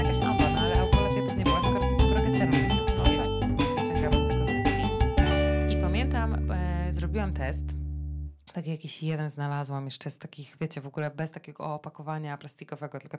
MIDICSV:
0, 0, Header, 1, 6, 480
1, 0, Start_track
1, 0, Tempo, 354820
1, 1245, Time_signature, 12, 3, 24, 8
1, 14637, End_track
2, 0, Start_track
2, 0, Title_t, "Clean electric guitar"
2, 0, Program_c, 0, 27
2, 0, Note_on_c, 0, 69, 83
2, 268, Note_off_c, 0, 69, 0
2, 293, Note_on_c, 0, 67, 65
2, 513, Note_off_c, 0, 67, 0
2, 529, Note_on_c, 0, 67, 80
2, 755, Note_off_c, 0, 67, 0
2, 772, Note_on_c, 0, 69, 68
2, 1224, Note_off_c, 0, 69, 0
2, 1252, Note_on_c, 0, 71, 92
2, 1704, Note_off_c, 0, 71, 0
2, 1972, Note_on_c, 0, 72, 78
2, 2196, Note_off_c, 0, 72, 0
2, 2210, Note_on_c, 0, 71, 70
2, 2663, Note_off_c, 0, 71, 0
2, 2698, Note_on_c, 0, 69, 85
2, 3147, Note_off_c, 0, 69, 0
2, 3165, Note_on_c, 0, 67, 64
2, 3387, Note_off_c, 0, 67, 0
2, 3403, Note_on_c, 0, 67, 69
2, 3631, Note_off_c, 0, 67, 0
2, 3650, Note_on_c, 0, 69, 67
2, 4103, Note_off_c, 0, 69, 0
2, 4122, Note_on_c, 0, 69, 81
2, 4578, Note_off_c, 0, 69, 0
2, 4855, Note_on_c, 0, 71, 68
2, 5077, Note_off_c, 0, 71, 0
2, 5108, Note_on_c, 0, 69, 62
2, 5552, Note_off_c, 0, 69, 0
2, 5578, Note_on_c, 0, 69, 68
2, 6027, Note_off_c, 0, 69, 0
2, 6052, Note_on_c, 0, 67, 72
2, 6276, Note_off_c, 0, 67, 0
2, 6306, Note_on_c, 0, 67, 79
2, 6523, Note_off_c, 0, 67, 0
2, 6539, Note_on_c, 0, 69, 59
2, 6988, Note_off_c, 0, 69, 0
2, 7015, Note_on_c, 0, 62, 59
2, 7072, Note_on_c, 0, 66, 62
2, 7119, Note_on_c, 0, 69, 61
2, 7175, Note_off_c, 0, 69, 0
2, 7181, Note_on_c, 0, 74, 65
2, 11168, Note_off_c, 0, 62, 0
2, 11225, Note_off_c, 0, 66, 0
2, 11333, Note_off_c, 0, 74, 0
2, 14637, End_track
3, 0, Start_track
3, 0, Title_t, "Nylon-string guitar"
3, 0, Program_c, 1, 24
3, 0, Note_on_c, 1, 62, 76
3, 198, Note_off_c, 1, 62, 0
3, 297, Note_on_c, 1, 59, 74
3, 674, Note_off_c, 1, 59, 0
3, 769, Note_on_c, 1, 57, 65
3, 1148, Note_off_c, 1, 57, 0
3, 1256, Note_on_c, 1, 60, 86
3, 1633, Note_off_c, 1, 60, 0
3, 1733, Note_on_c, 1, 59, 65
3, 2111, Note_off_c, 1, 59, 0
3, 2241, Note_on_c, 1, 59, 66
3, 2608, Note_off_c, 1, 59, 0
3, 2703, Note_on_c, 1, 60, 86
3, 3076, Note_off_c, 1, 60, 0
3, 3181, Note_on_c, 1, 59, 69
3, 3555, Note_off_c, 1, 59, 0
3, 3659, Note_on_c, 1, 57, 65
3, 4034, Note_off_c, 1, 57, 0
3, 4140, Note_on_c, 1, 62, 81
3, 4515, Note_off_c, 1, 62, 0
3, 4621, Note_on_c, 1, 59, 70
3, 4995, Note_off_c, 1, 59, 0
3, 5108, Note_on_c, 1, 59, 68
3, 5480, Note_off_c, 1, 59, 0
3, 5583, Note_on_c, 1, 62, 75
3, 5957, Note_off_c, 1, 62, 0
3, 6063, Note_on_c, 1, 59, 66
3, 6437, Note_off_c, 1, 59, 0
3, 6539, Note_on_c, 1, 57, 64
3, 6914, Note_off_c, 1, 57, 0
3, 6996, Note_on_c, 1, 62, 76
3, 7142, Note_off_c, 1, 62, 0
3, 14637, End_track
4, 0, Start_track
4, 0, Title_t, "Fingered electric bass"
4, 0, Program_c, 2, 33
4, 48, Note_on_c, 2, 35, 80
4, 249, Note_off_c, 2, 35, 0
4, 517, Note_on_c, 2, 31, 84
4, 923, Note_off_c, 2, 31, 0
4, 1008, Note_on_c, 2, 35, 68
4, 1107, Note_off_c, 2, 35, 0
4, 1251, Note_on_c, 2, 36, 89
4, 1349, Note_off_c, 2, 36, 0
4, 1484, Note_on_c, 2, 48, 69
4, 1685, Note_off_c, 2, 48, 0
4, 1954, Note_on_c, 2, 36, 77
4, 2059, Note_off_c, 2, 36, 0
4, 2194, Note_on_c, 2, 35, 78
4, 2299, Note_off_c, 2, 35, 0
4, 2442, Note_on_c, 2, 36, 66
4, 2644, Note_off_c, 2, 36, 0
4, 2689, Note_on_c, 2, 36, 80
4, 2989, Note_off_c, 2, 36, 0
4, 3046, Note_on_c, 2, 48, 81
4, 3535, Note_on_c, 2, 36, 73
4, 3555, Note_off_c, 2, 48, 0
4, 3731, Note_off_c, 2, 36, 0
4, 4024, Note_on_c, 2, 35, 73
4, 4116, Note_off_c, 2, 35, 0
4, 4128, Note_on_c, 2, 31, 90
4, 4933, Note_off_c, 2, 31, 0
4, 5327, Note_on_c, 2, 28, 80
4, 5426, Note_off_c, 2, 28, 0
4, 5576, Note_on_c, 2, 38, 75
4, 5772, Note_off_c, 2, 38, 0
4, 5820, Note_on_c, 2, 35, 79
4, 6015, Note_off_c, 2, 35, 0
4, 6284, Note_on_c, 2, 31, 87
4, 6687, Note_off_c, 2, 31, 0
4, 6763, Note_on_c, 2, 36, 62
4, 6864, Note_off_c, 2, 36, 0
4, 7004, Note_on_c, 2, 38, 80
4, 11156, Note_off_c, 2, 38, 0
4, 14637, End_track
5, 0, Start_track
5, 0, Title_t, "Shekere"
5, 174, Note_on_c, 9, 82, 53
5, 309, Note_off_c, 9, 82, 0
5, 413, Note_on_c, 9, 82, 22
5, 539, Note_off_c, 9, 82, 0
5, 539, Note_on_c, 9, 82, 81
5, 674, Note_off_c, 9, 82, 0
5, 890, Note_on_c, 9, 82, 62
5, 1026, Note_off_c, 9, 82, 0
5, 1129, Note_on_c, 9, 82, 23
5, 1264, Note_off_c, 9, 82, 0
5, 14637, End_track
6, 0, Start_track
6, 0, Title_t, "Drums"
6, 53, Note_on_c, 9, 42, 46
6, 65, Note_on_c, 9, 68, 59
6, 189, Note_off_c, 9, 42, 0
6, 200, Note_off_c, 9, 68, 0
6, 294, Note_on_c, 9, 42, 46
6, 423, Note_on_c, 9, 64, 55
6, 429, Note_off_c, 9, 42, 0
6, 533, Note_on_c, 9, 38, 88
6, 533, Note_on_c, 9, 42, 63
6, 535, Note_off_c, 9, 64, 0
6, 535, Note_on_c, 9, 63, 87
6, 535, Note_on_c, 9, 64, 28
6, 546, Note_on_c, 9, 68, 68
6, 668, Note_off_c, 9, 38, 0
6, 668, Note_off_c, 9, 42, 0
6, 671, Note_off_c, 9, 63, 0
6, 671, Note_off_c, 9, 64, 0
6, 681, Note_off_c, 9, 68, 0
6, 774, Note_on_c, 9, 42, 42
6, 782, Note_on_c, 9, 64, 26
6, 910, Note_off_c, 9, 42, 0
6, 917, Note_off_c, 9, 64, 0
6, 1006, Note_on_c, 9, 42, 42
6, 1012, Note_on_c, 9, 36, 56
6, 1016, Note_on_c, 9, 68, 60
6, 1019, Note_on_c, 9, 64, 26
6, 1124, Note_off_c, 9, 64, 0
6, 1124, Note_on_c, 9, 64, 68
6, 1141, Note_off_c, 9, 42, 0
6, 1147, Note_off_c, 9, 36, 0
6, 1152, Note_off_c, 9, 68, 0
6, 1254, Note_on_c, 9, 36, 92
6, 1256, Note_off_c, 9, 64, 0
6, 1256, Note_on_c, 9, 63, 88
6, 1256, Note_on_c, 9, 64, 26
6, 1257, Note_on_c, 9, 42, 61
6, 1259, Note_on_c, 9, 68, 67
6, 1389, Note_off_c, 9, 36, 0
6, 1391, Note_off_c, 9, 63, 0
6, 1391, Note_off_c, 9, 64, 0
6, 1392, Note_off_c, 9, 42, 0
6, 1394, Note_off_c, 9, 68, 0
6, 1493, Note_on_c, 9, 42, 49
6, 1628, Note_off_c, 9, 42, 0
6, 1738, Note_on_c, 9, 42, 44
6, 1752, Note_on_c, 9, 68, 50
6, 1859, Note_on_c, 9, 64, 69
6, 1874, Note_off_c, 9, 42, 0
6, 1888, Note_off_c, 9, 68, 0
6, 1970, Note_on_c, 9, 38, 80
6, 1970, Note_on_c, 9, 42, 59
6, 1973, Note_on_c, 9, 63, 75
6, 1995, Note_off_c, 9, 64, 0
6, 2106, Note_off_c, 9, 38, 0
6, 2106, Note_off_c, 9, 42, 0
6, 2108, Note_off_c, 9, 63, 0
6, 2210, Note_on_c, 9, 42, 50
6, 2213, Note_on_c, 9, 68, 57
6, 2345, Note_off_c, 9, 42, 0
6, 2349, Note_off_c, 9, 68, 0
6, 2450, Note_on_c, 9, 42, 45
6, 2467, Note_on_c, 9, 68, 59
6, 2586, Note_off_c, 9, 42, 0
6, 2602, Note_off_c, 9, 68, 0
6, 2684, Note_on_c, 9, 63, 76
6, 2695, Note_on_c, 9, 36, 85
6, 2703, Note_on_c, 9, 42, 67
6, 2819, Note_off_c, 9, 63, 0
6, 2831, Note_off_c, 9, 36, 0
6, 2838, Note_off_c, 9, 42, 0
6, 2940, Note_on_c, 9, 42, 48
6, 2942, Note_on_c, 9, 68, 56
6, 3076, Note_off_c, 9, 42, 0
6, 3077, Note_off_c, 9, 68, 0
6, 3179, Note_on_c, 9, 42, 47
6, 3284, Note_on_c, 9, 64, 57
6, 3315, Note_off_c, 9, 42, 0
6, 3408, Note_off_c, 9, 64, 0
6, 3408, Note_on_c, 9, 63, 71
6, 3408, Note_on_c, 9, 64, 23
6, 3420, Note_on_c, 9, 38, 80
6, 3420, Note_on_c, 9, 42, 59
6, 3423, Note_on_c, 9, 68, 63
6, 3544, Note_off_c, 9, 63, 0
6, 3544, Note_off_c, 9, 64, 0
6, 3555, Note_off_c, 9, 38, 0
6, 3555, Note_off_c, 9, 42, 0
6, 3559, Note_off_c, 9, 68, 0
6, 3660, Note_on_c, 9, 42, 44
6, 3661, Note_on_c, 9, 64, 23
6, 3780, Note_off_c, 9, 64, 0
6, 3780, Note_on_c, 9, 64, 21
6, 3796, Note_off_c, 9, 42, 0
6, 3886, Note_on_c, 9, 68, 58
6, 3893, Note_off_c, 9, 64, 0
6, 3893, Note_on_c, 9, 64, 24
6, 3898, Note_on_c, 9, 36, 59
6, 3904, Note_on_c, 9, 42, 52
6, 4012, Note_off_c, 9, 64, 0
6, 4012, Note_on_c, 9, 64, 61
6, 4021, Note_off_c, 9, 68, 0
6, 4033, Note_off_c, 9, 36, 0
6, 4039, Note_off_c, 9, 42, 0
6, 4132, Note_on_c, 9, 63, 69
6, 4134, Note_on_c, 9, 42, 70
6, 4138, Note_on_c, 9, 36, 85
6, 4146, Note_on_c, 9, 68, 62
6, 4148, Note_off_c, 9, 64, 0
6, 4256, Note_on_c, 9, 64, 21
6, 4267, Note_off_c, 9, 63, 0
6, 4269, Note_off_c, 9, 42, 0
6, 4273, Note_off_c, 9, 36, 0
6, 4281, Note_off_c, 9, 68, 0
6, 4376, Note_on_c, 9, 42, 42
6, 4391, Note_off_c, 9, 64, 0
6, 4490, Note_on_c, 9, 64, 24
6, 4511, Note_off_c, 9, 42, 0
6, 4600, Note_off_c, 9, 64, 0
6, 4600, Note_on_c, 9, 64, 24
6, 4620, Note_on_c, 9, 42, 39
6, 4623, Note_on_c, 9, 68, 58
6, 4726, Note_off_c, 9, 64, 0
6, 4726, Note_on_c, 9, 64, 70
6, 4755, Note_off_c, 9, 42, 0
6, 4758, Note_off_c, 9, 68, 0
6, 4844, Note_off_c, 9, 64, 0
6, 4844, Note_on_c, 9, 63, 71
6, 4844, Note_on_c, 9, 64, 20
6, 4862, Note_on_c, 9, 38, 77
6, 4862, Note_on_c, 9, 42, 52
6, 4979, Note_off_c, 9, 63, 0
6, 4979, Note_off_c, 9, 64, 0
6, 4997, Note_off_c, 9, 38, 0
6, 4997, Note_off_c, 9, 42, 0
6, 5101, Note_on_c, 9, 68, 62
6, 5115, Note_on_c, 9, 42, 46
6, 5236, Note_off_c, 9, 68, 0
6, 5250, Note_off_c, 9, 42, 0
6, 5343, Note_on_c, 9, 68, 57
6, 5353, Note_on_c, 9, 38, 24
6, 5353, Note_on_c, 9, 42, 41
6, 5455, Note_on_c, 9, 64, 69
6, 5479, Note_off_c, 9, 68, 0
6, 5489, Note_off_c, 9, 38, 0
6, 5489, Note_off_c, 9, 42, 0
6, 5560, Note_off_c, 9, 64, 0
6, 5560, Note_on_c, 9, 63, 76
6, 5560, Note_on_c, 9, 64, 24
6, 5584, Note_on_c, 9, 36, 78
6, 5587, Note_on_c, 9, 42, 61
6, 5695, Note_off_c, 9, 63, 0
6, 5695, Note_off_c, 9, 64, 0
6, 5695, Note_on_c, 9, 64, 22
6, 5719, Note_off_c, 9, 36, 0
6, 5722, Note_off_c, 9, 42, 0
6, 5818, Note_on_c, 9, 68, 57
6, 5828, Note_on_c, 9, 42, 45
6, 5830, Note_off_c, 9, 64, 0
6, 5942, Note_on_c, 9, 64, 20
6, 5953, Note_off_c, 9, 68, 0
6, 5964, Note_off_c, 9, 42, 0
6, 6060, Note_on_c, 9, 42, 43
6, 6077, Note_off_c, 9, 64, 0
6, 6178, Note_on_c, 9, 64, 58
6, 6195, Note_off_c, 9, 42, 0
6, 6290, Note_on_c, 9, 68, 60
6, 6295, Note_on_c, 9, 38, 81
6, 6295, Note_on_c, 9, 42, 60
6, 6298, Note_on_c, 9, 63, 47
6, 6314, Note_off_c, 9, 64, 0
6, 6425, Note_off_c, 9, 68, 0
6, 6431, Note_off_c, 9, 38, 0
6, 6431, Note_off_c, 9, 42, 0
6, 6433, Note_off_c, 9, 63, 0
6, 6537, Note_on_c, 9, 64, 51
6, 6540, Note_on_c, 9, 42, 48
6, 6673, Note_off_c, 9, 64, 0
6, 6675, Note_off_c, 9, 42, 0
6, 6764, Note_on_c, 9, 42, 44
6, 6771, Note_on_c, 9, 64, 62
6, 6772, Note_on_c, 9, 36, 57
6, 6773, Note_on_c, 9, 68, 64
6, 6899, Note_off_c, 9, 42, 0
6, 6907, Note_off_c, 9, 36, 0
6, 6907, Note_off_c, 9, 64, 0
6, 6908, Note_off_c, 9, 68, 0
6, 6998, Note_on_c, 9, 49, 70
6, 7008, Note_on_c, 9, 36, 88
6, 7010, Note_on_c, 9, 68, 81
6, 7013, Note_on_c, 9, 63, 74
6, 7133, Note_off_c, 9, 49, 0
6, 7143, Note_off_c, 9, 36, 0
6, 7145, Note_off_c, 9, 68, 0
6, 7148, Note_off_c, 9, 63, 0
6, 14637, End_track
0, 0, End_of_file